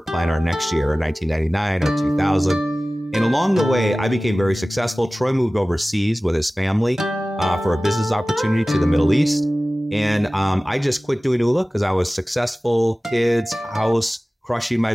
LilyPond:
<<
  \new Staff \with { instrumentName = "Guzheng" } { \time 4/4 \tempo 4 = 70 g'8 a'4. d''8. d''8. c''8 | a'2.~ a'8 r8 | g'8 a'8 a'8 c''8 d''2~ | d''2. f''8 d''16 d''16 | }
  \new Staff \with { instrumentName = "Guzheng" } { \clef bass \time 4/4 r2 d2 | a,2. r4 | g2 d2~ | d4 r2. | }
>>